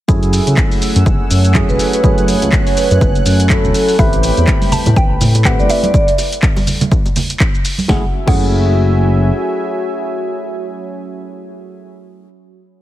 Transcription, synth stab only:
0, 0, Header, 1, 2, 480
1, 0, Start_track
1, 0, Key_signature, 3, "minor"
1, 0, Tempo, 487805
1, 85, Time_signature, 4, 2, 24, 8
1, 12605, End_track
2, 0, Start_track
2, 0, Title_t, "Synth stab"
2, 0, Program_c, 0, 62
2, 79, Note_on_c, 0, 54, 79
2, 82, Note_on_c, 0, 57, 75
2, 85, Note_on_c, 0, 61, 74
2, 87, Note_on_c, 0, 64, 75
2, 90, Note_on_c, 0, 68, 86
2, 1498, Note_off_c, 0, 54, 0
2, 1499, Note_off_c, 0, 57, 0
2, 1500, Note_off_c, 0, 61, 0
2, 1502, Note_off_c, 0, 64, 0
2, 1503, Note_off_c, 0, 68, 0
2, 1522, Note_on_c, 0, 54, 83
2, 1523, Note_on_c, 0, 57, 72
2, 1525, Note_on_c, 0, 61, 72
2, 1526, Note_on_c, 0, 64, 72
2, 1528, Note_on_c, 0, 68, 94
2, 1979, Note_off_c, 0, 54, 0
2, 1980, Note_off_c, 0, 57, 0
2, 1980, Note_off_c, 0, 61, 0
2, 1981, Note_off_c, 0, 64, 0
2, 1982, Note_off_c, 0, 68, 0
2, 1999, Note_on_c, 0, 54, 81
2, 2002, Note_on_c, 0, 57, 74
2, 2005, Note_on_c, 0, 61, 76
2, 2008, Note_on_c, 0, 64, 74
2, 2010, Note_on_c, 0, 68, 90
2, 3418, Note_off_c, 0, 54, 0
2, 3419, Note_off_c, 0, 57, 0
2, 3420, Note_off_c, 0, 61, 0
2, 3422, Note_off_c, 0, 64, 0
2, 3423, Note_off_c, 0, 68, 0
2, 3442, Note_on_c, 0, 54, 78
2, 3444, Note_on_c, 0, 57, 75
2, 3445, Note_on_c, 0, 61, 72
2, 3447, Note_on_c, 0, 64, 73
2, 3448, Note_on_c, 0, 69, 90
2, 3899, Note_off_c, 0, 54, 0
2, 3900, Note_off_c, 0, 57, 0
2, 3901, Note_off_c, 0, 61, 0
2, 3901, Note_off_c, 0, 64, 0
2, 3902, Note_off_c, 0, 69, 0
2, 3920, Note_on_c, 0, 57, 79
2, 3923, Note_on_c, 0, 60, 73
2, 3925, Note_on_c, 0, 64, 70
2, 3928, Note_on_c, 0, 67, 73
2, 3931, Note_on_c, 0, 71, 94
2, 5338, Note_off_c, 0, 57, 0
2, 5339, Note_off_c, 0, 60, 0
2, 5341, Note_off_c, 0, 64, 0
2, 5342, Note_off_c, 0, 67, 0
2, 5344, Note_off_c, 0, 71, 0
2, 5362, Note_on_c, 0, 57, 84
2, 5364, Note_on_c, 0, 60, 72
2, 5365, Note_on_c, 0, 64, 71
2, 5366, Note_on_c, 0, 67, 74
2, 5368, Note_on_c, 0, 71, 90
2, 5819, Note_off_c, 0, 57, 0
2, 5820, Note_off_c, 0, 60, 0
2, 5821, Note_off_c, 0, 64, 0
2, 5821, Note_off_c, 0, 67, 0
2, 5822, Note_off_c, 0, 71, 0
2, 7757, Note_on_c, 0, 54, 87
2, 7761, Note_on_c, 0, 57, 83
2, 7765, Note_on_c, 0, 61, 79
2, 7769, Note_on_c, 0, 64, 76
2, 7773, Note_on_c, 0, 68, 96
2, 7908, Note_off_c, 0, 54, 0
2, 7910, Note_off_c, 0, 57, 0
2, 7912, Note_off_c, 0, 61, 0
2, 7915, Note_off_c, 0, 64, 0
2, 7917, Note_off_c, 0, 68, 0
2, 8135, Note_on_c, 0, 54, 92
2, 8139, Note_on_c, 0, 57, 82
2, 8143, Note_on_c, 0, 61, 83
2, 8147, Note_on_c, 0, 64, 84
2, 8151, Note_on_c, 0, 68, 98
2, 12068, Note_off_c, 0, 54, 0
2, 12072, Note_off_c, 0, 57, 0
2, 12076, Note_off_c, 0, 61, 0
2, 12081, Note_off_c, 0, 64, 0
2, 12085, Note_off_c, 0, 68, 0
2, 12605, End_track
0, 0, End_of_file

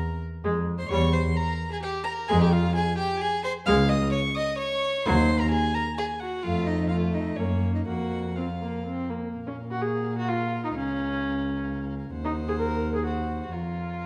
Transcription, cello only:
0, 0, Header, 1, 2, 480
1, 0, Start_track
1, 0, Key_signature, -4, "minor"
1, 0, Tempo, 462963
1, 929, Time_signature, 3, 2, 24, 8
1, 3804, Key_signature, -5, "minor"
1, 7170, Tempo, 485437
1, 9570, Tempo, 465839
1, 14430, End_track
2, 0, Start_track
2, 0, Title_t, "Cello"
2, 0, Program_c, 0, 42
2, 454, Note_on_c, 0, 41, 88
2, 851, Note_off_c, 0, 41, 0
2, 929, Note_on_c, 0, 40, 105
2, 1332, Note_off_c, 0, 40, 0
2, 2383, Note_on_c, 0, 41, 121
2, 2774, Note_off_c, 0, 41, 0
2, 3807, Note_on_c, 0, 37, 111
2, 4204, Note_off_c, 0, 37, 0
2, 5244, Note_on_c, 0, 39, 115
2, 5644, Note_off_c, 0, 39, 0
2, 6688, Note_on_c, 0, 41, 101
2, 7597, Note_off_c, 0, 41, 0
2, 7633, Note_on_c, 0, 42, 73
2, 8107, Note_off_c, 0, 42, 0
2, 8122, Note_on_c, 0, 41, 74
2, 9344, Note_off_c, 0, 41, 0
2, 9570, Note_on_c, 0, 46, 65
2, 10975, Note_off_c, 0, 46, 0
2, 11017, Note_on_c, 0, 37, 70
2, 12405, Note_off_c, 0, 37, 0
2, 12432, Note_on_c, 0, 39, 79
2, 13833, Note_off_c, 0, 39, 0
2, 13877, Note_on_c, 0, 41, 56
2, 14430, Note_off_c, 0, 41, 0
2, 14430, End_track
0, 0, End_of_file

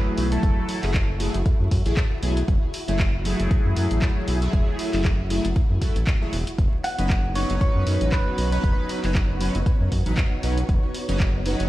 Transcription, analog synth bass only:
0, 0, Header, 1, 2, 480
1, 0, Start_track
1, 0, Tempo, 512821
1, 404, Time_signature, 4, 2, 24, 8
1, 10939, End_track
2, 0, Start_track
2, 0, Title_t, "Analog synth bass"
2, 0, Program_c, 0, 38
2, 164, Note_on_c, 0, 35, 98
2, 356, Note_off_c, 0, 35, 0
2, 404, Note_on_c, 0, 30, 93
2, 507, Note_off_c, 0, 30, 0
2, 779, Note_on_c, 0, 30, 94
2, 1210, Note_off_c, 0, 30, 0
2, 1258, Note_on_c, 0, 30, 104
2, 1340, Note_off_c, 0, 30, 0
2, 1498, Note_on_c, 0, 42, 85
2, 1580, Note_off_c, 0, 42, 0
2, 1603, Note_on_c, 0, 42, 81
2, 1707, Note_off_c, 0, 42, 0
2, 1738, Note_on_c, 0, 33, 101
2, 1820, Note_off_c, 0, 33, 0
2, 2084, Note_on_c, 0, 35, 100
2, 2276, Note_off_c, 0, 35, 0
2, 2324, Note_on_c, 0, 30, 99
2, 2428, Note_off_c, 0, 30, 0
2, 2698, Note_on_c, 0, 30, 93
2, 3129, Note_off_c, 0, 30, 0
2, 3178, Note_on_c, 0, 30, 103
2, 3260, Note_off_c, 0, 30, 0
2, 3418, Note_on_c, 0, 42, 86
2, 3500, Note_off_c, 0, 42, 0
2, 3524, Note_on_c, 0, 42, 82
2, 3628, Note_off_c, 0, 42, 0
2, 3658, Note_on_c, 0, 33, 103
2, 3740, Note_off_c, 0, 33, 0
2, 4004, Note_on_c, 0, 35, 101
2, 4196, Note_off_c, 0, 35, 0
2, 4243, Note_on_c, 0, 30, 97
2, 4347, Note_off_c, 0, 30, 0
2, 4618, Note_on_c, 0, 30, 90
2, 5049, Note_off_c, 0, 30, 0
2, 5098, Note_on_c, 0, 30, 101
2, 5180, Note_off_c, 0, 30, 0
2, 5338, Note_on_c, 0, 42, 84
2, 5420, Note_off_c, 0, 42, 0
2, 5578, Note_on_c, 0, 33, 98
2, 5660, Note_off_c, 0, 33, 0
2, 5924, Note_on_c, 0, 28, 101
2, 6028, Note_off_c, 0, 28, 0
2, 6163, Note_on_c, 0, 30, 94
2, 6267, Note_off_c, 0, 30, 0
2, 6538, Note_on_c, 0, 30, 89
2, 6969, Note_off_c, 0, 30, 0
2, 7018, Note_on_c, 0, 30, 105
2, 7100, Note_off_c, 0, 30, 0
2, 7258, Note_on_c, 0, 42, 85
2, 7340, Note_off_c, 0, 42, 0
2, 7364, Note_on_c, 0, 42, 80
2, 7468, Note_off_c, 0, 42, 0
2, 7498, Note_on_c, 0, 33, 107
2, 7580, Note_off_c, 0, 33, 0
2, 7844, Note_on_c, 0, 35, 99
2, 8036, Note_off_c, 0, 35, 0
2, 8083, Note_on_c, 0, 30, 96
2, 8187, Note_off_c, 0, 30, 0
2, 8458, Note_on_c, 0, 30, 93
2, 8889, Note_off_c, 0, 30, 0
2, 8938, Note_on_c, 0, 30, 103
2, 9020, Note_off_c, 0, 30, 0
2, 9179, Note_on_c, 0, 42, 87
2, 9260, Note_off_c, 0, 42, 0
2, 9284, Note_on_c, 0, 42, 81
2, 9388, Note_off_c, 0, 42, 0
2, 9418, Note_on_c, 0, 33, 102
2, 9500, Note_off_c, 0, 33, 0
2, 9764, Note_on_c, 0, 35, 101
2, 9956, Note_off_c, 0, 35, 0
2, 10004, Note_on_c, 0, 30, 99
2, 10108, Note_off_c, 0, 30, 0
2, 10378, Note_on_c, 0, 30, 93
2, 10809, Note_off_c, 0, 30, 0
2, 10858, Note_on_c, 0, 30, 106
2, 10939, Note_off_c, 0, 30, 0
2, 10939, End_track
0, 0, End_of_file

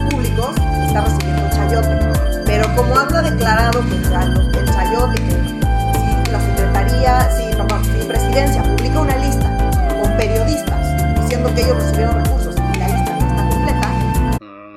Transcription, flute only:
0, 0, Header, 1, 2, 480
1, 0, Start_track
1, 0, Key_signature, 0, "minor"
1, 0, Tempo, 631579
1, 434, Time_signature, 4, 2, 24, 8
1, 10933, End_track
2, 0, Start_track
2, 0, Title_t, "Flute"
2, 0, Program_c, 0, 73
2, 0, Note_on_c, 0, 81, 100
2, 163, Note_off_c, 0, 81, 0
2, 434, Note_on_c, 0, 79, 112
2, 883, Note_off_c, 0, 79, 0
2, 910, Note_on_c, 0, 77, 98
2, 1385, Note_on_c, 0, 76, 93
2, 1397, Note_off_c, 0, 77, 0
2, 1626, Note_on_c, 0, 74, 85
2, 1637, Note_off_c, 0, 76, 0
2, 1864, Note_off_c, 0, 74, 0
2, 1868, Note_on_c, 0, 79, 89
2, 1893, Note_on_c, 0, 77, 97
2, 1900, Note_off_c, 0, 79, 0
2, 2110, Note_on_c, 0, 74, 78
2, 2121, Note_off_c, 0, 77, 0
2, 2592, Note_off_c, 0, 74, 0
2, 3550, Note_on_c, 0, 81, 108
2, 4002, Note_off_c, 0, 81, 0
2, 4274, Note_on_c, 0, 79, 108
2, 4754, Note_on_c, 0, 77, 99
2, 4765, Note_off_c, 0, 79, 0
2, 5238, Note_on_c, 0, 76, 82
2, 5250, Note_off_c, 0, 77, 0
2, 5956, Note_off_c, 0, 76, 0
2, 6190, Note_on_c, 0, 79, 98
2, 6641, Note_off_c, 0, 79, 0
2, 6671, Note_on_c, 0, 79, 91
2, 7392, Note_on_c, 0, 76, 99
2, 7403, Note_off_c, 0, 79, 0
2, 8112, Note_on_c, 0, 77, 99
2, 8123, Note_off_c, 0, 76, 0
2, 8586, Note_off_c, 0, 77, 0
2, 8591, Note_on_c, 0, 79, 85
2, 8618, Note_on_c, 0, 76, 93
2, 8626, Note_off_c, 0, 79, 0
2, 8831, Note_off_c, 0, 76, 0
2, 8831, Note_on_c, 0, 76, 78
2, 8868, Note_on_c, 0, 74, 84
2, 8875, Note_off_c, 0, 76, 0
2, 9072, Note_off_c, 0, 74, 0
2, 9076, Note_on_c, 0, 77, 100
2, 9334, Note_off_c, 0, 77, 0
2, 9556, Note_on_c, 0, 79, 118
2, 9685, Note_on_c, 0, 81, 108
2, 9693, Note_off_c, 0, 79, 0
2, 9720, Note_on_c, 0, 79, 118
2, 9728, Note_off_c, 0, 81, 0
2, 9814, Note_on_c, 0, 77, 108
2, 9822, Note_off_c, 0, 79, 0
2, 9850, Note_on_c, 0, 79, 118
2, 9857, Note_off_c, 0, 77, 0
2, 10035, Note_on_c, 0, 81, 114
2, 10046, Note_off_c, 0, 79, 0
2, 10933, Note_off_c, 0, 81, 0
2, 10933, End_track
0, 0, End_of_file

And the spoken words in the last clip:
públicos, está recibiendo chayote. Pero como AMLO ha declarado que el chayote, que el- si la secretaría, sí, perdón, si presidencia publica una lista con periodistas diciendo que ellos recibieron recursos y la lista no está completa, Mm,